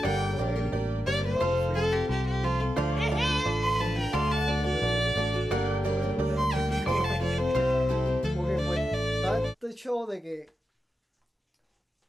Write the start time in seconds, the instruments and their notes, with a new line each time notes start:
0.03 fingered electric bass G1, steel-string acoustic guitar G2 D3 G3 A#3 D4 A#4, honky-tonk piano G4 A#4 D5, pedal steel guitar D5 F#5, fiddle G5
0.25 pedal steel guitar G5
0.38 fingered electric bass A#1, steel-string acoustic guitar G3 A#3 D4 A#4, honky-tonk piano G4 A#4 D5
0.56 steel-string acoustic guitar G3 A#3 D4 A#4
0.72 fingered electric bass A1, honky-tonk piano G4 A#4 D5
1.06 fingered electric bass G1, steel-string acoustic guitar G3 A#3 D4 A#4, honky-tonk piano G4 A#4 D5, fiddle D5
1.23 steel-string acoustic guitar G3 A#3 D4 A#4, fiddle C5
1.40 fingered electric bass F1, steel-string acoustic guitar F3 C4 F4 A4, honky-tonk piano F4 A4 C5, pedal steel guitar C5 F5
1.74 steel-string acoustic guitar F3 C4 F4 A4, honky-tonk piano F4 A4 C5, fiddle A4
1.91 steel-string acoustic guitar C4 F4 A4, fiddle G4
2.08 fingered electric bass C2, honky-tonk piano F4 A4 C5, fiddle G4
2.26 fiddle G4
2.43 steel-string acoustic guitar F3 C4 F4 A4, honky-tonk piano F4 A4 C5, fiddle F4
2.60 steel-string acoustic guitar C4 F4 A4
2.76 fingered electric bass D2, steel-string acoustic guitar D3 F3 D4 F4 A4, honky-tonk piano F4 A4 D5, pedal steel guitar C5 F5
3.02 pedal steel guitar D5
3.10 steel-string acoustic guitar F3 D4 F4 A4, honky-tonk piano F4 A4 D5
3.27 steel-string acoustic guitar D4 F4 A4
3.45 fingered electric bass A1, honky-tonk piano F4 A4 D5
3.63 fiddle C6
3.78 steel-string acoustic guitar F3 D4 F4 A4, honky-tonk piano F4 A4 C5, fiddle A5
3.95 steel-string acoustic guitar D4 F4 A4, fiddle G5
4.12 fingered electric bass D2, steel-string acoustic guitar D3 A3 D4 F#4 A4, honky-tonk piano F#4 A4 D5, pedal steel guitar D5 F5, fiddle C6
4.32 pedal steel guitar F#5, fiddle A5
4.47 steel-string acoustic guitar A3 D4 F#4 A4, honky-tonk piano F#4 A4 D5, fiddle D5
4.64 steel-string acoustic guitar D4 F#4 A4, fiddle D5
4.81 fingered electric bass A#1, honky-tonk piano F#4 A4 D5
5.15 fingered electric bass A1, steel-string acoustic guitar A3 D4 F#4 A4, honky-tonk piano F#4 A4 D5
5.34 steel-string acoustic guitar D4 F#4 A4
5.50 fingered electric bass G1, steel-string acoustic guitar G2 D3 G3 A#3 D4 A#4, honky-tonk piano G4 A#4 D5, pedal steel guitar D5 F#5
5.72 pedal steel guitar G5
5.84 steel-string acoustic guitar G3 A#3 D4 A#4, honky-tonk piano G4 A#4 D5
6.02 steel-string acoustic guitar G3 A#3 D4 A#4
6.18 fingered electric bass D2, honky-tonk piano G4 A#4 D5
6.37 fiddle C6
6.52 steel-string acoustic guitar G3 A#3 D4 A#4, honky-tonk piano G4 A#4 D5, fiddle G5
6.70 steel-string acoustic guitar G3 A#3 D4 A#4, fiddle G5
6.86 fingered electric bass F1, steel-string acoustic guitar F3 C4 F4 A4, honky-tonk piano F4 A4 C5, pedal steel guitar D5 G5, fiddle C6
7.04 fiddle A5
7.09 pedal steel guitar C5 F5
7.20 steel-string acoustic guitar F3 C4 F4 A4, honky-tonk piano F4 A4 C5, fiddle D5
7.38 steel-string acoustic guitar C4 F4 A4, fiddle C5
7.55 fingered electric bass C2, steel-string acoustic guitar C3 G3 C4 E4 G4, honky-tonk piano E4 G4 C5, pedal steel guitar C5 F5
7.74 pedal steel guitar E5
7.89 steel-string acoustic guitar G3 C4 E4 G4, honky-tonk piano E4 G4 A4
8.06 steel-string acoustic guitar C4 E4 G4
8.23 fingered electric bass D2, steel-string acoustic guitar D3 F3 D4 F4 A4, fiddle A4
8.42 fiddle C5
8.57 steel-string acoustic guitar F3 D4 F4 A4, fiddle D5
8.74 steel-string acoustic guitar D4 F4 A4, fiddle E5
8.91 fingered electric bass A1, fiddle D5
9.25 steel-string acoustic guitar F3 D4 F4 A4, fiddle C5
9.42 steel-string acoustic guitar D4 F4 A4, fiddle D5